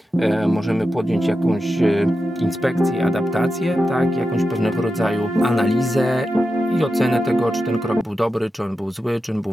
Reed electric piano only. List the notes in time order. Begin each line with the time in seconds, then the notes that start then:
0.13 F3 C4
0.19 E4
1.13 F3 C4 E4
1.77 F3 C4
1.82 E4
2.75 F3 C4
2.80 G4
3.73 F3 C4
3.78 G4
5.36 A3 C4
5.41 F4
6.35 A3 C4 F4
6.99 A3 C4
7.05 F4
7.97 A3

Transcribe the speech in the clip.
e, możemy podjąć jakąś e, inspekcję, adaptację, tak? jakąś pewnego rodzaju analizę i ocenę tego, czy ten krok był dobry, czy on był zły, czy on był